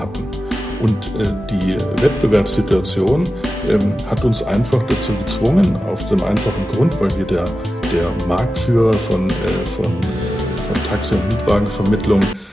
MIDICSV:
0, 0, Header, 1, 9, 480
1, 0, Start_track
1, 0, Key_signature, 1, "major"
1, 0, Tempo, 731707
1, 817, Time_signature, 4, 2, 24, 8
1, 8088, End_track
2, 0, Start_track
2, 0, Title_t, "Soft synth lead"
2, 0, Program_c, 0, 80
2, 0, Note_on_c, 0, 69, 93
2, 99, Note_on_c, 0, 67, 87
2, 109, Note_off_c, 0, 69, 0
2, 578, Note_off_c, 0, 67, 0
2, 817, Note_on_c, 0, 76, 115
2, 1152, Note_off_c, 0, 76, 0
2, 1179, Note_on_c, 0, 74, 110
2, 1537, Note_on_c, 0, 71, 100
2, 1547, Note_off_c, 0, 74, 0
2, 1774, Note_off_c, 0, 71, 0
2, 1778, Note_on_c, 0, 71, 107
2, 2258, Note_on_c, 0, 74, 102
2, 2268, Note_off_c, 0, 71, 0
2, 2617, Note_off_c, 0, 74, 0
2, 2737, Note_on_c, 0, 76, 110
2, 3072, Note_off_c, 0, 76, 0
2, 3098, Note_on_c, 0, 72, 94
2, 3551, Note_off_c, 0, 72, 0
2, 3578, Note_on_c, 0, 74, 89
2, 3689, Note_off_c, 0, 74, 0
2, 3698, Note_on_c, 0, 76, 106
2, 4032, Note_off_c, 0, 76, 0
2, 4059, Note_on_c, 0, 72, 93
2, 4538, Note_on_c, 0, 74, 94
2, 4548, Note_off_c, 0, 72, 0
2, 4657, Note_on_c, 0, 72, 102
2, 4667, Note_off_c, 0, 74, 0
2, 5020, Note_on_c, 0, 69, 89
2, 5029, Note_off_c, 0, 72, 0
2, 5376, Note_off_c, 0, 69, 0
2, 5379, Note_on_c, 0, 72, 100
2, 6312, Note_off_c, 0, 72, 0
2, 6340, Note_on_c, 0, 71, 81
2, 6561, Note_off_c, 0, 71, 0
2, 6579, Note_on_c, 0, 69, 94
2, 6940, Note_on_c, 0, 76, 95
2, 6949, Note_off_c, 0, 69, 0
2, 7298, Note_on_c, 0, 74, 96
2, 7308, Note_off_c, 0, 76, 0
2, 7539, Note_on_c, 0, 71, 95
2, 7548, Note_off_c, 0, 74, 0
2, 7778, Note_on_c, 0, 69, 102
2, 7788, Note_off_c, 0, 71, 0
2, 8088, Note_off_c, 0, 69, 0
2, 8088, End_track
3, 0, Start_track
3, 0, Title_t, "String machine"
3, 0, Program_c, 1, 50
3, 6580, Note_on_c, 1, 69, 99
3, 6913, Note_off_c, 1, 69, 0
3, 6941, Note_on_c, 1, 76, 97
3, 7274, Note_off_c, 1, 76, 0
3, 7301, Note_on_c, 1, 74, 97
3, 7522, Note_off_c, 1, 74, 0
3, 7541, Note_on_c, 1, 71, 97
3, 7762, Note_off_c, 1, 71, 0
3, 7779, Note_on_c, 1, 69, 99
3, 8088, Note_off_c, 1, 69, 0
3, 8088, End_track
4, 0, Start_track
4, 0, Title_t, "Analog synth pad"
4, 0, Program_c, 2, 89
4, 0, Note_on_c, 2, 59, 77
4, 0, Note_on_c, 2, 62, 71
4, 0, Note_on_c, 2, 67, 85
4, 2710, Note_off_c, 2, 62, 0
4, 2711, Note_off_c, 2, 59, 0
4, 2711, Note_off_c, 2, 67, 0
4, 2736, Note_on_c, 2, 60, 81
4, 2736, Note_on_c, 2, 64, 72
4, 2736, Note_on_c, 2, 69, 88
4, 6550, Note_off_c, 2, 60, 0
4, 6550, Note_off_c, 2, 64, 0
4, 6550, Note_off_c, 2, 69, 0
4, 6577, Note_on_c, 2, 57, 80
4, 6577, Note_on_c, 2, 62, 74
4, 6577, Note_on_c, 2, 66, 87
4, 8088, Note_off_c, 2, 57, 0
4, 8088, Note_off_c, 2, 62, 0
4, 8088, Note_off_c, 2, 66, 0
4, 8088, End_track
5, 0, Start_track
5, 0, Title_t, "FM electric piano"
5, 0, Program_c, 3, 5
5, 6577, Note_on_c, 3, 54, 88
5, 6577, Note_on_c, 3, 57, 80
5, 6577, Note_on_c, 3, 62, 86
5, 6577, Note_on_c, 3, 66, 99
5, 7268, Note_off_c, 3, 54, 0
5, 7268, Note_off_c, 3, 57, 0
5, 7268, Note_off_c, 3, 62, 0
5, 7268, Note_off_c, 3, 66, 0
5, 7296, Note_on_c, 3, 54, 86
5, 7296, Note_on_c, 3, 57, 75
5, 7296, Note_on_c, 3, 62, 78
5, 7296, Note_on_c, 3, 66, 92
5, 8088, Note_off_c, 3, 54, 0
5, 8088, Note_off_c, 3, 57, 0
5, 8088, Note_off_c, 3, 62, 0
5, 8088, Note_off_c, 3, 66, 0
5, 8088, End_track
6, 0, Start_track
6, 0, Title_t, "Synth arpeggio sound"
6, 0, Program_c, 4, 84
6, 0, Note_on_c, 4, 55, 96
6, 84, Note_off_c, 4, 55, 0
6, 96, Note_on_c, 4, 59, 77
6, 190, Note_off_c, 4, 59, 0
6, 337, Note_on_c, 4, 62, 75
6, 430, Note_off_c, 4, 62, 0
6, 577, Note_on_c, 4, 59, 76
6, 732, Note_off_c, 4, 59, 0
6, 818, Note_on_c, 4, 55, 104
6, 1045, Note_off_c, 4, 55, 0
6, 1057, Note_on_c, 4, 59, 70
6, 1150, Note_off_c, 4, 59, 0
6, 1297, Note_on_c, 4, 62, 77
6, 1390, Note_off_c, 4, 62, 0
6, 1537, Note_on_c, 4, 59, 74
6, 1692, Note_off_c, 4, 59, 0
6, 1777, Note_on_c, 4, 55, 91
6, 2005, Note_off_c, 4, 55, 0
6, 2018, Note_on_c, 4, 59, 75
6, 2111, Note_off_c, 4, 59, 0
6, 2258, Note_on_c, 4, 62, 75
6, 2351, Note_off_c, 4, 62, 0
6, 2497, Note_on_c, 4, 59, 78
6, 2652, Note_off_c, 4, 59, 0
6, 2737, Note_on_c, 4, 52, 102
6, 2965, Note_off_c, 4, 52, 0
6, 2976, Note_on_c, 4, 57, 74
6, 3070, Note_off_c, 4, 57, 0
6, 3216, Note_on_c, 4, 60, 76
6, 3310, Note_off_c, 4, 60, 0
6, 3457, Note_on_c, 4, 57, 76
6, 3612, Note_off_c, 4, 57, 0
6, 3696, Note_on_c, 4, 52, 97
6, 3925, Note_off_c, 4, 52, 0
6, 3936, Note_on_c, 4, 57, 75
6, 4030, Note_off_c, 4, 57, 0
6, 4177, Note_on_c, 4, 60, 76
6, 4270, Note_off_c, 4, 60, 0
6, 4417, Note_on_c, 4, 57, 75
6, 4572, Note_off_c, 4, 57, 0
6, 4658, Note_on_c, 4, 52, 102
6, 4885, Note_off_c, 4, 52, 0
6, 4898, Note_on_c, 4, 57, 76
6, 4990, Note_off_c, 4, 57, 0
6, 5137, Note_on_c, 4, 60, 76
6, 5230, Note_off_c, 4, 60, 0
6, 5377, Note_on_c, 4, 57, 76
6, 5532, Note_off_c, 4, 57, 0
6, 5617, Note_on_c, 4, 52, 102
6, 5845, Note_off_c, 4, 52, 0
6, 5857, Note_on_c, 4, 64, 81
6, 6085, Note_off_c, 4, 64, 0
6, 6097, Note_on_c, 4, 52, 77
6, 6325, Note_off_c, 4, 52, 0
6, 6337, Note_on_c, 4, 60, 76
6, 6493, Note_off_c, 4, 60, 0
6, 6578, Note_on_c, 4, 54, 103
6, 6805, Note_off_c, 4, 54, 0
6, 6817, Note_on_c, 4, 57, 74
6, 6910, Note_off_c, 4, 57, 0
6, 7057, Note_on_c, 4, 62, 74
6, 7150, Note_off_c, 4, 62, 0
6, 7297, Note_on_c, 4, 57, 77
6, 7452, Note_off_c, 4, 57, 0
6, 7538, Note_on_c, 4, 54, 99
6, 7765, Note_off_c, 4, 54, 0
6, 7778, Note_on_c, 4, 57, 77
6, 7870, Note_off_c, 4, 57, 0
6, 8017, Note_on_c, 4, 62, 78
6, 8088, Note_off_c, 4, 62, 0
6, 8088, End_track
7, 0, Start_track
7, 0, Title_t, "Analog synth bass"
7, 0, Program_c, 5, 38
7, 0, Note_on_c, 5, 43, 73
7, 79, Note_off_c, 5, 43, 0
7, 95, Note_on_c, 5, 31, 100
7, 199, Note_off_c, 5, 31, 0
7, 215, Note_on_c, 5, 31, 79
7, 319, Note_off_c, 5, 31, 0
7, 335, Note_on_c, 5, 31, 95
7, 440, Note_off_c, 5, 31, 0
7, 455, Note_on_c, 5, 31, 76
7, 559, Note_off_c, 5, 31, 0
7, 576, Note_on_c, 5, 43, 89
7, 680, Note_off_c, 5, 43, 0
7, 696, Note_on_c, 5, 31, 77
7, 800, Note_off_c, 5, 31, 0
7, 816, Note_on_c, 5, 31, 98
7, 920, Note_off_c, 5, 31, 0
7, 935, Note_on_c, 5, 31, 77
7, 1040, Note_off_c, 5, 31, 0
7, 1056, Note_on_c, 5, 31, 93
7, 1160, Note_off_c, 5, 31, 0
7, 1176, Note_on_c, 5, 43, 85
7, 1280, Note_off_c, 5, 43, 0
7, 1296, Note_on_c, 5, 31, 96
7, 1400, Note_off_c, 5, 31, 0
7, 1415, Note_on_c, 5, 31, 78
7, 1519, Note_off_c, 5, 31, 0
7, 1535, Note_on_c, 5, 31, 89
7, 1639, Note_off_c, 5, 31, 0
7, 1654, Note_on_c, 5, 31, 80
7, 1759, Note_off_c, 5, 31, 0
7, 1776, Note_on_c, 5, 43, 104
7, 1880, Note_off_c, 5, 43, 0
7, 1895, Note_on_c, 5, 43, 78
7, 1999, Note_off_c, 5, 43, 0
7, 2017, Note_on_c, 5, 31, 92
7, 2120, Note_off_c, 5, 31, 0
7, 2136, Note_on_c, 5, 31, 81
7, 2240, Note_off_c, 5, 31, 0
7, 2256, Note_on_c, 5, 31, 99
7, 2360, Note_off_c, 5, 31, 0
7, 2376, Note_on_c, 5, 31, 77
7, 2480, Note_off_c, 5, 31, 0
7, 2496, Note_on_c, 5, 43, 96
7, 2600, Note_off_c, 5, 43, 0
7, 2615, Note_on_c, 5, 31, 81
7, 2720, Note_off_c, 5, 31, 0
7, 2737, Note_on_c, 5, 33, 94
7, 2841, Note_off_c, 5, 33, 0
7, 2855, Note_on_c, 5, 33, 77
7, 2960, Note_off_c, 5, 33, 0
7, 2976, Note_on_c, 5, 33, 86
7, 3080, Note_off_c, 5, 33, 0
7, 3096, Note_on_c, 5, 45, 77
7, 3200, Note_off_c, 5, 45, 0
7, 3216, Note_on_c, 5, 33, 99
7, 3320, Note_off_c, 5, 33, 0
7, 3337, Note_on_c, 5, 33, 78
7, 3441, Note_off_c, 5, 33, 0
7, 3456, Note_on_c, 5, 33, 93
7, 3560, Note_off_c, 5, 33, 0
7, 3577, Note_on_c, 5, 33, 80
7, 3680, Note_off_c, 5, 33, 0
7, 3696, Note_on_c, 5, 45, 104
7, 3800, Note_off_c, 5, 45, 0
7, 3817, Note_on_c, 5, 45, 76
7, 3920, Note_off_c, 5, 45, 0
7, 3937, Note_on_c, 5, 33, 100
7, 4040, Note_off_c, 5, 33, 0
7, 4057, Note_on_c, 5, 33, 76
7, 4160, Note_off_c, 5, 33, 0
7, 4177, Note_on_c, 5, 33, 97
7, 4281, Note_off_c, 5, 33, 0
7, 4297, Note_on_c, 5, 33, 73
7, 4401, Note_off_c, 5, 33, 0
7, 4416, Note_on_c, 5, 45, 92
7, 4520, Note_off_c, 5, 45, 0
7, 4536, Note_on_c, 5, 33, 84
7, 4640, Note_off_c, 5, 33, 0
7, 4657, Note_on_c, 5, 33, 101
7, 4760, Note_off_c, 5, 33, 0
7, 4777, Note_on_c, 5, 33, 78
7, 4880, Note_off_c, 5, 33, 0
7, 4896, Note_on_c, 5, 33, 89
7, 5000, Note_off_c, 5, 33, 0
7, 5015, Note_on_c, 5, 45, 78
7, 5119, Note_off_c, 5, 45, 0
7, 5135, Note_on_c, 5, 33, 99
7, 5240, Note_off_c, 5, 33, 0
7, 5255, Note_on_c, 5, 33, 77
7, 5359, Note_off_c, 5, 33, 0
7, 5375, Note_on_c, 5, 33, 92
7, 5480, Note_off_c, 5, 33, 0
7, 5496, Note_on_c, 5, 33, 78
7, 5600, Note_off_c, 5, 33, 0
7, 5617, Note_on_c, 5, 45, 102
7, 5720, Note_off_c, 5, 45, 0
7, 5737, Note_on_c, 5, 33, 73
7, 5840, Note_off_c, 5, 33, 0
7, 5857, Note_on_c, 5, 45, 98
7, 5960, Note_off_c, 5, 45, 0
7, 5976, Note_on_c, 5, 33, 77
7, 6080, Note_off_c, 5, 33, 0
7, 6097, Note_on_c, 5, 33, 101
7, 6200, Note_off_c, 5, 33, 0
7, 6217, Note_on_c, 5, 33, 75
7, 6320, Note_off_c, 5, 33, 0
7, 6337, Note_on_c, 5, 33, 94
7, 6440, Note_off_c, 5, 33, 0
7, 6456, Note_on_c, 5, 45, 80
7, 6560, Note_off_c, 5, 45, 0
7, 6577, Note_on_c, 5, 38, 96
7, 6680, Note_off_c, 5, 38, 0
7, 6696, Note_on_c, 5, 38, 80
7, 6800, Note_off_c, 5, 38, 0
7, 6817, Note_on_c, 5, 38, 86
7, 6920, Note_off_c, 5, 38, 0
7, 6936, Note_on_c, 5, 26, 82
7, 7040, Note_off_c, 5, 26, 0
7, 7057, Note_on_c, 5, 38, 102
7, 7160, Note_off_c, 5, 38, 0
7, 7177, Note_on_c, 5, 38, 77
7, 7280, Note_off_c, 5, 38, 0
7, 7296, Note_on_c, 5, 38, 96
7, 7400, Note_off_c, 5, 38, 0
7, 7416, Note_on_c, 5, 38, 84
7, 7520, Note_off_c, 5, 38, 0
7, 7537, Note_on_c, 5, 26, 106
7, 7641, Note_off_c, 5, 26, 0
7, 7657, Note_on_c, 5, 26, 74
7, 7760, Note_off_c, 5, 26, 0
7, 7776, Note_on_c, 5, 26, 97
7, 7880, Note_off_c, 5, 26, 0
7, 7896, Note_on_c, 5, 38, 82
7, 8000, Note_off_c, 5, 38, 0
7, 8016, Note_on_c, 5, 26, 105
7, 8088, Note_off_c, 5, 26, 0
7, 8088, End_track
8, 0, Start_track
8, 0, Title_t, "Downlifter"
8, 0, Program_c, 6, 103
8, 6577, Note_on_c, 6, 60, 76
8, 8088, Note_off_c, 6, 60, 0
8, 8088, End_track
9, 0, Start_track
9, 0, Title_t, "Drums"
9, 96, Note_on_c, 9, 42, 62
9, 162, Note_off_c, 9, 42, 0
9, 216, Note_on_c, 9, 42, 60
9, 281, Note_off_c, 9, 42, 0
9, 336, Note_on_c, 9, 38, 120
9, 336, Note_on_c, 9, 42, 84
9, 402, Note_off_c, 9, 38, 0
9, 402, Note_off_c, 9, 42, 0
9, 576, Note_on_c, 9, 42, 61
9, 642, Note_off_c, 9, 42, 0
9, 696, Note_on_c, 9, 42, 57
9, 762, Note_off_c, 9, 42, 0
9, 816, Note_on_c, 9, 36, 112
9, 816, Note_on_c, 9, 42, 93
9, 882, Note_off_c, 9, 36, 0
9, 882, Note_off_c, 9, 42, 0
9, 1056, Note_on_c, 9, 42, 63
9, 1121, Note_off_c, 9, 42, 0
9, 1177, Note_on_c, 9, 42, 57
9, 1242, Note_off_c, 9, 42, 0
9, 1296, Note_on_c, 9, 38, 104
9, 1296, Note_on_c, 9, 42, 80
9, 1362, Note_off_c, 9, 38, 0
9, 1362, Note_off_c, 9, 42, 0
9, 1536, Note_on_c, 9, 42, 57
9, 1602, Note_off_c, 9, 42, 0
9, 1657, Note_on_c, 9, 42, 58
9, 1722, Note_off_c, 9, 42, 0
9, 1776, Note_on_c, 9, 36, 113
9, 1777, Note_on_c, 9, 42, 88
9, 1842, Note_off_c, 9, 36, 0
9, 1842, Note_off_c, 9, 42, 0
9, 2017, Note_on_c, 9, 36, 56
9, 2017, Note_on_c, 9, 42, 65
9, 2082, Note_off_c, 9, 36, 0
9, 2082, Note_off_c, 9, 42, 0
9, 2136, Note_on_c, 9, 42, 61
9, 2201, Note_off_c, 9, 42, 0
9, 2256, Note_on_c, 9, 38, 112
9, 2256, Note_on_c, 9, 42, 87
9, 2322, Note_off_c, 9, 38, 0
9, 2322, Note_off_c, 9, 42, 0
9, 2497, Note_on_c, 9, 42, 56
9, 2562, Note_off_c, 9, 42, 0
9, 2617, Note_on_c, 9, 42, 58
9, 2682, Note_off_c, 9, 42, 0
9, 2736, Note_on_c, 9, 42, 92
9, 2737, Note_on_c, 9, 36, 116
9, 2802, Note_off_c, 9, 36, 0
9, 2802, Note_off_c, 9, 42, 0
9, 2977, Note_on_c, 9, 42, 60
9, 3042, Note_off_c, 9, 42, 0
9, 3097, Note_on_c, 9, 42, 63
9, 3162, Note_off_c, 9, 42, 0
9, 3217, Note_on_c, 9, 38, 107
9, 3217, Note_on_c, 9, 42, 89
9, 3282, Note_off_c, 9, 38, 0
9, 3282, Note_off_c, 9, 42, 0
9, 3457, Note_on_c, 9, 38, 34
9, 3457, Note_on_c, 9, 42, 57
9, 3523, Note_off_c, 9, 38, 0
9, 3523, Note_off_c, 9, 42, 0
9, 3577, Note_on_c, 9, 42, 62
9, 3642, Note_off_c, 9, 42, 0
9, 3697, Note_on_c, 9, 36, 108
9, 3697, Note_on_c, 9, 42, 83
9, 3762, Note_off_c, 9, 36, 0
9, 3762, Note_off_c, 9, 42, 0
9, 3936, Note_on_c, 9, 42, 61
9, 4002, Note_off_c, 9, 42, 0
9, 4057, Note_on_c, 9, 42, 62
9, 4122, Note_off_c, 9, 42, 0
9, 4177, Note_on_c, 9, 38, 111
9, 4177, Note_on_c, 9, 42, 93
9, 4243, Note_off_c, 9, 38, 0
9, 4243, Note_off_c, 9, 42, 0
9, 4417, Note_on_c, 9, 42, 63
9, 4482, Note_off_c, 9, 42, 0
9, 4537, Note_on_c, 9, 42, 59
9, 4602, Note_off_c, 9, 42, 0
9, 4656, Note_on_c, 9, 42, 94
9, 4657, Note_on_c, 9, 36, 114
9, 4722, Note_off_c, 9, 36, 0
9, 4722, Note_off_c, 9, 42, 0
9, 4897, Note_on_c, 9, 42, 66
9, 4962, Note_off_c, 9, 42, 0
9, 5017, Note_on_c, 9, 42, 64
9, 5083, Note_off_c, 9, 42, 0
9, 5137, Note_on_c, 9, 38, 104
9, 5137, Note_on_c, 9, 42, 86
9, 5203, Note_off_c, 9, 38, 0
9, 5203, Note_off_c, 9, 42, 0
9, 5377, Note_on_c, 9, 42, 64
9, 5442, Note_off_c, 9, 42, 0
9, 5497, Note_on_c, 9, 42, 64
9, 5562, Note_off_c, 9, 42, 0
9, 5616, Note_on_c, 9, 42, 93
9, 5617, Note_on_c, 9, 36, 113
9, 5682, Note_off_c, 9, 36, 0
9, 5682, Note_off_c, 9, 42, 0
9, 5857, Note_on_c, 9, 36, 56
9, 5857, Note_on_c, 9, 38, 63
9, 5857, Note_on_c, 9, 42, 68
9, 5922, Note_off_c, 9, 36, 0
9, 5922, Note_off_c, 9, 38, 0
9, 5922, Note_off_c, 9, 42, 0
9, 5977, Note_on_c, 9, 42, 65
9, 6042, Note_off_c, 9, 42, 0
9, 6096, Note_on_c, 9, 38, 80
9, 6096, Note_on_c, 9, 42, 92
9, 6162, Note_off_c, 9, 38, 0
9, 6162, Note_off_c, 9, 42, 0
9, 6216, Note_on_c, 9, 38, 73
9, 6282, Note_off_c, 9, 38, 0
9, 6337, Note_on_c, 9, 42, 65
9, 6403, Note_off_c, 9, 42, 0
9, 6456, Note_on_c, 9, 42, 61
9, 6456, Note_on_c, 9, 45, 83
9, 6522, Note_off_c, 9, 42, 0
9, 6522, Note_off_c, 9, 45, 0
9, 6577, Note_on_c, 9, 36, 122
9, 6577, Note_on_c, 9, 42, 103
9, 6577, Note_on_c, 9, 49, 107
9, 6642, Note_off_c, 9, 36, 0
9, 6642, Note_off_c, 9, 42, 0
9, 6642, Note_off_c, 9, 49, 0
9, 6816, Note_on_c, 9, 42, 72
9, 6882, Note_off_c, 9, 42, 0
9, 6937, Note_on_c, 9, 42, 70
9, 7002, Note_off_c, 9, 42, 0
9, 7056, Note_on_c, 9, 38, 121
9, 7056, Note_on_c, 9, 39, 92
9, 7056, Note_on_c, 9, 42, 94
9, 7122, Note_off_c, 9, 38, 0
9, 7122, Note_off_c, 9, 39, 0
9, 7122, Note_off_c, 9, 42, 0
9, 7297, Note_on_c, 9, 38, 35
9, 7297, Note_on_c, 9, 42, 67
9, 7362, Note_off_c, 9, 38, 0
9, 7362, Note_off_c, 9, 42, 0
9, 7417, Note_on_c, 9, 42, 68
9, 7483, Note_off_c, 9, 42, 0
9, 7537, Note_on_c, 9, 36, 127
9, 7537, Note_on_c, 9, 42, 98
9, 7602, Note_off_c, 9, 36, 0
9, 7602, Note_off_c, 9, 42, 0
9, 7777, Note_on_c, 9, 42, 70
9, 7843, Note_off_c, 9, 42, 0
9, 7897, Note_on_c, 9, 42, 66
9, 7963, Note_off_c, 9, 42, 0
9, 8018, Note_on_c, 9, 38, 126
9, 8018, Note_on_c, 9, 39, 105
9, 8018, Note_on_c, 9, 42, 99
9, 8083, Note_off_c, 9, 38, 0
9, 8083, Note_off_c, 9, 39, 0
9, 8083, Note_off_c, 9, 42, 0
9, 8088, End_track
0, 0, End_of_file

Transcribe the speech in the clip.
hatten. Und äh, die Wettbewerbssituation ähm, hat uns einfach dazu gezwungen, auf dem einfachen Grund, weil wir der, der Marktführer von, äh, von, äh, von Taxi- und Mietwagenvermittlung